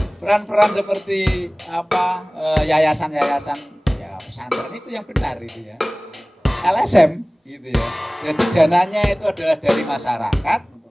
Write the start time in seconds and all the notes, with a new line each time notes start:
0.30 closed hi-hat
0.62 cross-stick, closed hi-hat
0.94 closed hi-hat
1.26 kick, closed hi-hat
1.59 closed hi-hat
1.91 cross-stick, closed hi-hat
2.56 kick, closed hi-hat
2.89 closed hi-hat
3.21 cross-stick, closed hi-hat
3.54 closed hi-hat
3.87 kick, closed hi-hat
4.20 closed hi-hat
4.52 cross-stick, closed hi-hat
5.16 kick, closed hi-hat
5.48 closed hi-hat
5.81 cross-stick, closed hi-hat
6.13 closed hi-hat
6.45 kick, crash
7.75 kick, crash
8.39 snare, closed hi-hat
8.72 closed hi-hat
9.04 kick, closed hi-hat
9.37 closed hi-hat
9.69 snare, closed hi-hat
10.33 kick, closed hi-hat